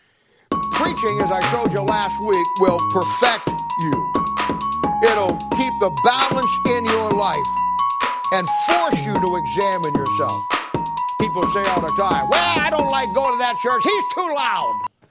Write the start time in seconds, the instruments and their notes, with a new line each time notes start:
0.52 808-style bass C#2, celesta C#6, kick, closed hi-hat
0.63 closed hi-hat
0.74 celesta B5, clap, closed hi-hat
0.86 808-style bass C#2, kick, closed hi-hat
0.97 celesta C#6, closed hi-hat
1.08 808-style bass C#3, closed hi-hat
1.20 808-style bass C#2, celesta G#5, kick, closed hi-hat
1.43 808-style bass C#3, clap, closed hi-hat
1.54 808-style bass C#2, closed hi-hat
1.65 808-style bass C#3, kick, closed hi-hat
1.77 closed hi-hat
1.88 808-style bass C#2, celesta A#5, kick, closed hi-hat
1.99 closed hi-hat
2.33 celesta B5, closed hi-hat
2.45 closed hi-hat
2.56 closed hi-hat
2.68 808-style bass G#2, kick, closed hi-hat
2.79 celesta C#6, closed hi-hat
2.90 closed hi-hat
3.02 celesta B5, open hi-hat
3.24 clap, closed hi-hat
3.36 closed hi-hat
3.47 808-style bass G#1, celesta A#5, kick, closed hi-hat
3.59 closed hi-hat
3.70 celesta B5, closed hi-hat
3.81 closed hi-hat
3.93 808-style bass G#1, celesta B5, kick
4.14 808-style bass C#2, celesta C#6, kick, closed hi-hat
4.27 closed hi-hat
4.38 celesta B5, clap, closed hi-hat
4.49 808-style bass C#2, kick, closed hi-hat
4.61 celesta C#6, closed hi-hat
4.72 808-style bass D#2, closed hi-hat
4.84 808-style bass C#2, celesta G#5, kick, closed hi-hat
5.06 clap, closed hi-hat
5.18 808-style bass G#2, closed hi-hat
5.29 808-style bass C#2, kick, closed hi-hat
5.40 closed hi-hat
5.51 808-style bass C#2, celesta A#5, kick, closed hi-hat
5.63 closed hi-hat
5.97 celesta B5, closed hi-hat
6.09 closed hi-hat
6.20 clap, closed hi-hat
6.31 808-style bass B1, kick, closed hi-hat
6.42 celesta C#6, closed hi-hat
6.54 closed hi-hat
6.65 808-style bass F#2, celesta B5, kick, open hi-hat
6.88 clap, closed hi-hat
6.99 closed hi-hat
7.11 808-style bass B1, celesta A#5, kick, closed hi-hat
7.22 closed hi-hat
7.33 celesta B5, closed hi-hat
7.45 closed hi-hat
7.57 celesta B5
7.79 celesta C#6, closed hi-hat
7.90 closed hi-hat
8.01 celesta B5, clap, closed hi-hat
8.13 closed hi-hat
8.24 celesta C#6, closed hi-hat
8.36 closed hi-hat
8.47 celesta G#5, closed hi-hat
8.70 clap, closed hi-hat
8.81 closed hi-hat
8.93 808-style bass C#3, kick, closed hi-hat
9.04 closed hi-hat
9.15 808-style bass C#2, celesta A#5, kick, closed hi-hat
9.27 closed hi-hat
9.60 celesta B5, closed hi-hat
9.72 closed hi-hat
9.84 closed hi-hat
9.95 808-style bass G#2, kick, closed hi-hat
10.06 celesta C#6, closed hi-hat
10.18 closed hi-hat
10.29 celesta B5, open hi-hat
10.52 clap, closed hi-hat
10.63 closed hi-hat
10.74 808-style bass G#1, celesta A#5, kick, closed hi-hat
10.86 closed hi-hat
10.97 celesta B5, closed hi-hat
11.09 closed hi-hat
11.20 808-style bass G#1, celesta B5, kick
11.42 808-style bass C#2, celesta C#6, kick, closed hi-hat
11.54 closed hi-hat
11.65 celesta B5, clap, closed hi-hat
11.77 808-style bass C#2, kick, closed hi-hat
11.88 celesta C#6, closed hi-hat
11.99 808-style bass D#2, closed hi-hat
12.11 808-style bass C#2, celesta G#5, kick, closed hi-hat
12.34 clap, closed hi-hat
12.45 808-style bass G#2, closed hi-hat
12.56 808-style bass C#2, kick, closed hi-hat
12.68 closed hi-hat
12.79 808-style bass C#2, celesta A#5, kick, closed hi-hat
12.90 closed hi-hat
13.25 celesta B5
13.69 celesta C#6
13.93 celesta B5
14.38 celesta A#5
14.61 celesta B5